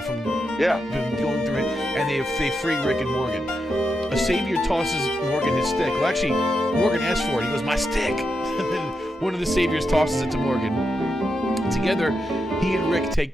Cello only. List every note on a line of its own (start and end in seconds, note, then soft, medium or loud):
0.00 0.66 D4 soft
0.71 1.13 F4 soft
1.14 2.82 A#4 medium
2.85 3.29 G4 soft
3.27 3.72 D#4 medium
3.70 4.13 G4 medium
4.13 4.54 C4 medium
4.55 4.98 E4 medium
4.99 5.41 G4 medium
5.43 6.28 F4 medium
6.29 6.72 A4 medium
6.73 7.19 A#4 medium
7.17 8.08 D4 medium
8.08 9.20 E4 soft
9.45 9.53 A3 medium
9.67 9.75 C4 medium
9.89 10.10 D4 medium
10.12 10.33 C4 medium
10.34 10.57 A#3 medium
10.55 10.78 A3 medium
10.77 10.99 G3 medium
10.99 11.07 E3 medium
11.20 11.28 G3 medium
11.42 11.65 A3 medium
11.63 12.06 G3 medium
12.06 12.14 A3 medium
12.29 12.37 C#4 medium
12.50 12.58 D4 medium
12.72 13.14 C#4 medium